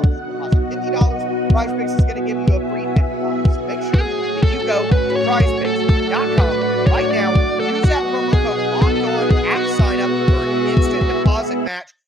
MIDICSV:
0, 0, Header, 1, 4, 480
1, 0, Start_track
1, 0, Tempo, 487805
1, 36, Time_signature, 4, 2, 24, 8
1, 11491, End_track
2, 0, Start_track
2, 0, Title_t, "String machine"
2, 0, Program_c, 0, 50
2, 0, Note_on_c, 0, 78, 76
2, 34, Note_on_c, 0, 59, 82
2, 34, Note_on_c, 0, 66, 76
2, 34, Note_on_c, 0, 75, 79
2, 1918, Note_off_c, 0, 78, 0
2, 1936, Note_off_c, 0, 66, 0
2, 1936, Note_off_c, 0, 75, 0
2, 1956, Note_on_c, 0, 80, 96
2, 1957, Note_on_c, 0, 66, 75
2, 1957, Note_on_c, 0, 76, 77
2, 3837, Note_off_c, 0, 59, 0
2, 3857, Note_off_c, 0, 76, 0
2, 3876, Note_on_c, 0, 57, 86
2, 3876, Note_on_c, 0, 73, 79
2, 5758, Note_off_c, 0, 80, 0
2, 5777, Note_off_c, 0, 73, 0
2, 5797, Note_on_c, 0, 78, 92
2, 5798, Note_on_c, 0, 74, 81
2, 7678, Note_off_c, 0, 57, 0
2, 7698, Note_off_c, 0, 74, 0
2, 7714, Note_on_c, 0, 59, 85
2, 7715, Note_on_c, 0, 75, 81
2, 9597, Note_off_c, 0, 66, 0
2, 9616, Note_off_c, 0, 75, 0
2, 9639, Note_on_c, 0, 68, 79
2, 9639, Note_on_c, 0, 76, 76
2, 11491, Note_off_c, 0, 59, 0
2, 11491, Note_off_c, 0, 68, 0
2, 11491, Note_off_c, 0, 76, 0
2, 11491, Note_off_c, 0, 78, 0
2, 11491, End_track
3, 0, Start_track
3, 0, Title_t, "Lead electric guitar"
3, 0, Program_c, 1, 29
3, 3883, Note_on_c, 1, 68, 86
3, 4326, Note_off_c, 1, 68, 0
3, 4360, Note_on_c, 1, 69, 87
3, 4805, Note_off_c, 1, 69, 0
3, 4841, Note_on_c, 1, 71, 86
3, 5062, Note_off_c, 1, 71, 0
3, 5080, Note_on_c, 1, 73, 94
3, 5525, Note_off_c, 1, 73, 0
3, 5560, Note_on_c, 1, 69, 88
3, 5786, Note_off_c, 1, 69, 0
3, 5798, Note_on_c, 1, 69, 97
3, 6277, Note_on_c, 1, 71, 98
3, 6291, Note_off_c, 1, 69, 0
3, 6723, Note_off_c, 1, 71, 0
3, 6757, Note_on_c, 1, 73, 103
3, 6993, Note_off_c, 1, 73, 0
3, 6997, Note_on_c, 1, 74, 104
3, 7443, Note_off_c, 1, 74, 0
3, 7477, Note_on_c, 1, 69, 91
3, 7714, Note_off_c, 1, 69, 0
3, 7718, Note_on_c, 1, 66, 98
3, 8164, Note_off_c, 1, 66, 0
3, 8197, Note_on_c, 1, 68, 92
3, 8643, Note_off_c, 1, 68, 0
3, 8679, Note_on_c, 1, 69, 88
3, 9043, Note_off_c, 1, 69, 0
3, 9043, Note_on_c, 1, 68, 88
3, 9153, Note_off_c, 1, 68, 0
3, 9157, Note_on_c, 1, 68, 88
3, 9395, Note_off_c, 1, 68, 0
3, 9399, Note_on_c, 1, 66, 76
3, 11038, Note_off_c, 1, 66, 0
3, 11491, End_track
4, 0, Start_track
4, 0, Title_t, "Drums"
4, 35, Note_on_c, 9, 36, 112
4, 134, Note_off_c, 9, 36, 0
4, 275, Note_on_c, 9, 46, 87
4, 373, Note_off_c, 9, 46, 0
4, 516, Note_on_c, 9, 36, 115
4, 614, Note_off_c, 9, 36, 0
4, 754, Note_on_c, 9, 46, 75
4, 852, Note_off_c, 9, 46, 0
4, 995, Note_on_c, 9, 36, 119
4, 1094, Note_off_c, 9, 36, 0
4, 1234, Note_on_c, 9, 46, 90
4, 1333, Note_off_c, 9, 46, 0
4, 1476, Note_on_c, 9, 36, 110
4, 1574, Note_off_c, 9, 36, 0
4, 1715, Note_on_c, 9, 46, 82
4, 1814, Note_off_c, 9, 46, 0
4, 1956, Note_on_c, 9, 36, 110
4, 2054, Note_off_c, 9, 36, 0
4, 2196, Note_on_c, 9, 46, 96
4, 2295, Note_off_c, 9, 46, 0
4, 2436, Note_on_c, 9, 36, 118
4, 2534, Note_off_c, 9, 36, 0
4, 2676, Note_on_c, 9, 46, 81
4, 2774, Note_off_c, 9, 46, 0
4, 2916, Note_on_c, 9, 36, 117
4, 3014, Note_off_c, 9, 36, 0
4, 3156, Note_on_c, 9, 46, 95
4, 3254, Note_off_c, 9, 46, 0
4, 3396, Note_on_c, 9, 36, 111
4, 3494, Note_off_c, 9, 36, 0
4, 3636, Note_on_c, 9, 46, 79
4, 3734, Note_off_c, 9, 46, 0
4, 3876, Note_on_c, 9, 36, 108
4, 3975, Note_off_c, 9, 36, 0
4, 4115, Note_on_c, 9, 46, 95
4, 4214, Note_off_c, 9, 46, 0
4, 4356, Note_on_c, 9, 36, 107
4, 4454, Note_off_c, 9, 36, 0
4, 4595, Note_on_c, 9, 46, 87
4, 4694, Note_off_c, 9, 46, 0
4, 4836, Note_on_c, 9, 36, 109
4, 4935, Note_off_c, 9, 36, 0
4, 5075, Note_on_c, 9, 46, 94
4, 5173, Note_off_c, 9, 46, 0
4, 5316, Note_on_c, 9, 36, 113
4, 5414, Note_off_c, 9, 36, 0
4, 5554, Note_on_c, 9, 46, 88
4, 5652, Note_off_c, 9, 46, 0
4, 5795, Note_on_c, 9, 36, 106
4, 5894, Note_off_c, 9, 36, 0
4, 6034, Note_on_c, 9, 46, 99
4, 6132, Note_off_c, 9, 46, 0
4, 6276, Note_on_c, 9, 36, 110
4, 6374, Note_off_c, 9, 36, 0
4, 6515, Note_on_c, 9, 46, 87
4, 6613, Note_off_c, 9, 46, 0
4, 6755, Note_on_c, 9, 36, 107
4, 6854, Note_off_c, 9, 36, 0
4, 6995, Note_on_c, 9, 46, 100
4, 7094, Note_off_c, 9, 46, 0
4, 7235, Note_on_c, 9, 36, 101
4, 7334, Note_off_c, 9, 36, 0
4, 7476, Note_on_c, 9, 46, 87
4, 7574, Note_off_c, 9, 46, 0
4, 7716, Note_on_c, 9, 36, 106
4, 7814, Note_off_c, 9, 36, 0
4, 7956, Note_on_c, 9, 46, 102
4, 8055, Note_off_c, 9, 46, 0
4, 8196, Note_on_c, 9, 36, 110
4, 8294, Note_off_c, 9, 36, 0
4, 8436, Note_on_c, 9, 46, 91
4, 8535, Note_off_c, 9, 46, 0
4, 8676, Note_on_c, 9, 36, 110
4, 8774, Note_off_c, 9, 36, 0
4, 8916, Note_on_c, 9, 46, 101
4, 9014, Note_off_c, 9, 46, 0
4, 9156, Note_on_c, 9, 36, 106
4, 9254, Note_off_c, 9, 36, 0
4, 9396, Note_on_c, 9, 46, 93
4, 9494, Note_off_c, 9, 46, 0
4, 9636, Note_on_c, 9, 36, 104
4, 9734, Note_off_c, 9, 36, 0
4, 9874, Note_on_c, 9, 46, 100
4, 9973, Note_off_c, 9, 46, 0
4, 10116, Note_on_c, 9, 36, 108
4, 10214, Note_off_c, 9, 36, 0
4, 10354, Note_on_c, 9, 46, 89
4, 10453, Note_off_c, 9, 46, 0
4, 10596, Note_on_c, 9, 36, 108
4, 10694, Note_off_c, 9, 36, 0
4, 10835, Note_on_c, 9, 46, 93
4, 10836, Note_on_c, 9, 36, 55
4, 10934, Note_off_c, 9, 36, 0
4, 10934, Note_off_c, 9, 46, 0
4, 11076, Note_on_c, 9, 36, 105
4, 11174, Note_off_c, 9, 36, 0
4, 11315, Note_on_c, 9, 46, 89
4, 11414, Note_off_c, 9, 46, 0
4, 11491, End_track
0, 0, End_of_file